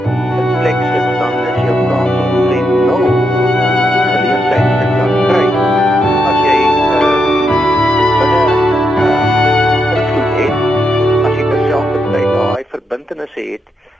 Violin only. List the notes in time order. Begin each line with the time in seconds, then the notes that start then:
0.04 F#5
1.55 E5
2.05 D5
2.56 B4
3.06 F#5
4.55 E5
5.05 D5
5.55 G5
6.04 A5
7.01 D6
7.50 B5
8.47 A5
8.96 F#5
9.95 E5
10.47 D5
11.26 A4
11.51 G4
12.05 D5